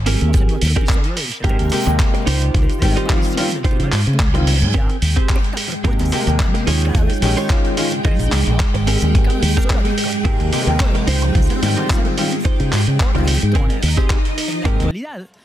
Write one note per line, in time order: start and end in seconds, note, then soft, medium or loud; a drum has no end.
0.00 0.15 G#1 medium
0.06 0.61 C4 medium
0.06 0.62 G4 medium
0.06 0.62 G#4 medium
0.06 0.62 A#4 loud
0.06 open hi-hat loud
0.21 0.31 D#2 loud
0.21 closed hi-hat soft
0.34 0.46 G#1 loud
0.34 kick loud
0.34 closed hi-hat medium
0.49 closed hi-hat soft
0.61 0.73 D#2 loud
0.61 open hi-hat loud
0.76 0.96 C4 medium
0.76 0.97 G4 medium
0.76 0.97 G#4 medium
0.76 0.97 A#4 loud
0.76 kick medium
0.76 closed hi-hat soft
0.89 kick loud
0.89 clap loud
0.89 closed hi-hat medium
1.04 closed hi-hat soft
1.16 muted clean electric guitar stroke soft
1.16 open hi-hat loud
1.32 closed hi-hat soft
1.44 1.56 G#2 loud
1.44 1.69 C3 medium
1.44 1.69 G#3 medium
1.44 1.69 A#3 medium
1.44 1.79 C4 medium
1.44 1.79 G4 medium
1.44 1.69 G4 medium
1.44 1.79 G#4 medium
1.44 1.79 A#4 loud
1.44 kick loud
1.44 closed hi-hat medium
1.59 1.69 D#2 loud
1.59 closed hi-hat soft
1.71 1.83 C3 medium
1.71 1.83 G#3 medium
1.71 1.83 A#3 medium
1.71 1.83 G4 medium
1.71 open hi-hat loud
1.86 1.97 D#2 loud
1.86 2.25 C3 medium
1.86 2.25 G#3 medium
1.86 2.26 A#3 medium
1.86 2.26 G5 medium
1.86 closed hi-hat soft
1.99 kick loud
1.99 clap loud
1.99 closed hi-hat medium
2.14 muted clean electric guitar stroke medium
2.14 closed hi-hat soft
2.26 2.49 C#2 medium
2.26 2.82 D#4 loud
2.26 2.82 F4 medium
2.26 2.82 G4 medium
2.26 2.82 C5 medium
2.26 open hi-hat loud
2.42 closed hi-hat soft
2.54 2.66 C#2 loud
2.54 kick loud
2.54 closed hi-hat medium
2.69 closed hi-hat soft
2.81 2.93 G#2 loud
2.81 3.06 D#3 medium
2.81 3.06 G3 medium
2.81 3.06 C4 medium
2.81 3.07 G4 loud
2.81 kick medium
2.81 open hi-hat loud
2.96 3.17 D#4 medium
2.96 3.17 F4 medium
2.96 3.17 G4 medium
2.96 3.17 C5 medium
2.96 closed hi-hat soft
3.09 3.34 D#3 medium
3.09 3.34 G3 medium
3.09 3.34 C4 medium
3.09 3.34 F4 medium
3.09 kick loud
3.09 clap loud
3.09 closed hi-hat medium
3.25 closed hi-hat soft
3.37 3.47 D#3 medium
3.37 3.47 G3 medium
3.37 3.47 C4 medium
3.37 3.47 F4 medium
3.37 muted clean electric guitar stroke soft
3.37 open hi-hat loud
3.52 closed hi-hat soft
3.64 3.99 D#4 medium
3.64 4.00 F4 medium
3.64 4.00 G4 medium
3.64 4.00 C5 loud
3.64 kick loud
3.64 closed hi-hat medium
3.64 reverse cymbal medium
3.79 3.89 C#3 loud
3.79 closed hi-hat soft
3.92 4.04 G#2 medium
3.92 clap medium
3.92 open hi-hat loud
4.07 4.17 C#3 medium
4.07 closed hi-hat soft
4.20 4.63 C#2 medium
4.20 kick loud
4.20 clap loud
4.20 closed hi-hat medium
4.34 4.48 D#3 medium
4.34 4.48 G3 medium
4.34 4.48 C4 medium
4.34 4.48 F4 medium
4.34 muted clean electric guitar stroke medium
4.34 closed hi-hat soft
4.47 muted clean electric guitar stroke soft
4.47 open hi-hat loud
4.62 4.72 G#2 medium
4.62 closed hi-hat soft
4.74 4.86 G#1 loud
4.74 13.56 G#3 medium
4.74 4.96 C4 loud
4.74 4.96 G4 medium
4.74 4.96 G#4 medium
4.74 4.96 A#4 loud
4.74 13.56 G5 medium
4.74 kick loud
4.74 closed hi-hat medium
4.90 closed hi-hat soft
5.02 5.14 D#2 loud
5.02 open hi-hat loud
5.16 5.37 C4 medium
5.16 5.37 G4 medium
5.16 5.37 G#4 medium
5.16 5.37 C5 medium
5.16 kick medium
5.16 closed hi-hat soft
5.29 kick loud
5.29 clap loud
5.29 closed hi-hat medium
5.44 closed hi-hat soft
5.57 muted clean electric guitar stroke soft
5.57 open hi-hat loud
5.72 closed hi-hat soft
5.84 5.96 G#2 loud
5.84 6.09 C3 medium
5.84 6.09 G#3 medium
5.84 6.09 A#3 medium
5.84 6.19 C4 medium
5.84 6.20 G4 medium
5.84 6.10 G4 medium
5.84 6.20 G#4 medium
5.84 6.20 A#4 loud
5.84 kick loud
5.84 closed hi-hat medium
5.99 6.09 D#2 loud
5.99 closed hi-hat soft
6.12 6.23 C3 medium
6.12 6.24 G#3 medium
6.12 6.24 A#3 medium
6.12 6.24 G4 medium
6.12 open hi-hat loud
6.27 6.37 D#2 medium
6.27 6.66 C3 medium
6.27 6.66 G#3 medium
6.27 6.66 A#3 medium
6.27 6.66 G5 medium
6.27 closed hi-hat soft
6.40 kick loud
6.40 clap loud
6.40 closed hi-hat medium
6.54 muted clean electric guitar stroke medium
6.54 closed hi-hat soft
6.67 6.89 D#2 loud
6.67 7.22 D#4 medium
6.67 7.22 F4 medium
6.67 7.22 G#4 medium
6.67 7.22 C#5 medium
6.67 open hi-hat loud
6.82 closed hi-hat soft
6.95 7.06 D#2 loud
6.95 kick loud
6.95 closed hi-hat medium
7.10 closed hi-hat soft
7.22 7.34 A#1 loud
7.22 7.47 D#3 medium
7.22 7.47 G#3 medium
7.22 7.47 C#4 medium
7.22 7.47 G4 loud
7.22 open hi-hat loud
7.37 7.57 D#4 medium
7.37 7.57 F4 medium
7.37 7.57 G#4 medium
7.37 7.58 C#5 loud
7.37 closed hi-hat soft
7.50 7.74 D#3 medium
7.50 7.74 G#3 medium
7.50 7.75 C#4 medium
7.50 7.75 F4 medium
7.50 kick loud
7.50 clap loud
7.50 closed hi-hat medium
7.65 closed hi-hat soft
7.77 7.87 D#3 medium
7.77 7.87 G#3 medium
7.77 7.87 C#4 medium
7.77 7.87 F4 loud
7.77 muted clean electric guitar stroke soft
7.77 open hi-hat loud
7.92 closed hi-hat soft
8.05 8.40 D#4 medium
8.05 8.40 F4 medium
8.05 8.40 G#4 medium
8.05 8.40 D#5 medium
8.05 kick loud
8.05 closed hi-hat medium
8.19 8.29 A#1 loud
8.19 closed hi-hat soft
8.32 8.44 C#2 medium
8.32 clap medium
8.32 open hi-hat loud
8.47 8.57 A#1 medium
8.47 closed hi-hat soft
8.60 kick loud
8.60 clap loud
8.60 closed hi-hat medium
8.74 8.96 G#1 medium
8.74 muted clean electric guitar stroke medium
8.74 closed hi-hat soft
8.87 9.42 C4 medium
8.87 9.42 G4 medium
8.87 9.43 G#4 medium
8.87 9.43 A#4 loud
8.87 open hi-hat loud
9.02 9.12 D#2 loud
9.02 closed hi-hat soft
9.15 9.26 G#1 loud
9.15 kick loud
9.15 closed hi-hat medium
9.30 closed hi-hat soft
9.42 9.54 D#2 loud
9.42 open hi-hat loud
9.57 9.77 C4 loud
9.57 9.77 G4 medium
9.57 9.78 G#4 medium
9.57 9.78 A#4 loud
9.57 kick medium
9.70 kick loud
9.70 clap loud
9.70 closed hi-hat medium
9.85 closed hi-hat soft
9.97 muted clean electric guitar stroke soft
9.97 open hi-hat loud
10.13 closed hi-hat soft
10.25 10.37 G#2 loud
10.25 10.49 C3 medium
10.25 10.50 G#3 medium
10.25 10.50 A#3 medium
10.25 10.60 C4 medium
10.25 10.60 G4 medium
10.25 10.50 G4 medium
10.25 10.60 G#4 medium
10.25 10.60 A#4 loud
10.25 kick loud
10.25 closed hi-hat medium
10.40 10.50 D#2 loud
10.40 closed hi-hat soft
10.52 10.64 C3 medium
10.52 10.64 G#3 medium
10.52 10.64 A#3 medium
10.52 10.64 G4 medium
10.52 open hi-hat loud
10.67 10.77 D#2 loud
10.67 11.06 C3 medium
10.67 11.06 G#3 medium
10.67 11.06 A#3 medium
10.67 11.07 G5 medium
10.67 closed hi-hat soft
10.80 kick loud
10.80 clap loud
10.80 closed hi-hat medium
10.95 muted clean electric guitar stroke medium
10.95 closed hi-hat soft
11.07 11.29 C#2 loud
11.07 11.62 D#4 loud
11.07 11.63 F4 medium
11.07 11.63 G4 medium
11.07 11.63 C5 loud
11.07 open hi-hat loud
11.22 closed hi-hat soft
11.35 11.47 C#2 loud
11.35 kick loud
11.35 closed hi-hat medium
11.50 closed hi-hat soft
11.62 11.74 G#2 loud
11.62 11.87 D#3 medium
11.62 11.87 G3 medium
11.62 11.87 C4 medium
11.62 11.87 G4 loud
11.62 open hi-hat loud
11.77 11.97 D#4 medium
11.77 11.98 F4 medium
11.77 11.98 G4 medium
11.77 11.98 C5 medium
11.90 12.15 G3 medium
11.90 12.15 C4 medium
11.90 12.15 F4 medium
11.90 kick loud
11.90 clap loud
11.90 closed hi-hat medium
12.05 closed hi-hat soft
12.18 12.27 D#3 medium
12.18 12.27 G3 medium
12.18 12.28 C4 medium
12.18 12.28 F4 medium
12.18 muted clean electric guitar stroke soft
12.18 open hi-hat loud
12.32 closed hi-hat soft
12.45 12.80 D#4 medium
12.45 12.80 F4 medium
12.45 12.80 G4 medium
12.45 12.80 C5 loud
12.45 kick loud
12.45 closed hi-hat medium
12.60 12.70 C#3 loud
12.60 closed hi-hat soft
12.72 12.84 G#2 medium
12.72 clap medium
12.72 open hi-hat loud
12.87 12.97 C#3 medium
12.87 closed hi-hat soft
13.00 kick loud
13.00 clap loud
13.00 closed hi-hat medium
13.15 13.36 C#2 medium
13.15 13.28 D#3 medium
13.15 13.28 G3 medium
13.15 13.29 C4 medium
13.15 13.29 F4 medium
13.15 muted clean electric guitar stroke medium
13.15 closed hi-hat soft
13.27 muted clean electric guitar stroke soft
13.27 open hi-hat loud
13.42 13.53 G#2 loud
13.42 closed hi-hat soft
13.55 13.67 G#1 loud
13.55 13.76 C4 loud
13.55 14.91 D#4 medium
13.55 13.77 G4 medium
13.55 13.77 G#4 loud
13.55 13.77 A#4 loud
13.55 14.91 D#5 medium
13.55 kick loud
13.55 closed hi-hat medium
13.70 closed hi-hat soft
13.83 13.94 D#2 medium
13.83 open hi-hat loud
13.97 14.18 C4 medium
13.97 14.18 G4 medium
13.97 14.18 G#4 medium
13.97 14.18 C5 medium
13.97 kick medium
13.97 closed hi-hat soft
14.10 kick loud
14.10 clap loud
14.10 closed hi-hat medium
14.25 closed hi-hat soft
14.37 muted clean electric guitar stroke soft
14.37 open hi-hat loud
14.52 closed hi-hat soft
14.65 14.77 G#2 loud
14.65 14.90 C3 medium
14.65 14.90 G#3 medium
14.65 14.90 A#3 medium
14.65 14.91 C4 medium
14.65 14.90 G4 medium
14.65 14.91 G4 medium
14.65 14.91 G#4 medium
14.65 14.91 A#4 medium
14.65 kick loud
14.65 closed hi-hat medium
14.80 14.90 D#2 loud
14.80 closed hi-hat soft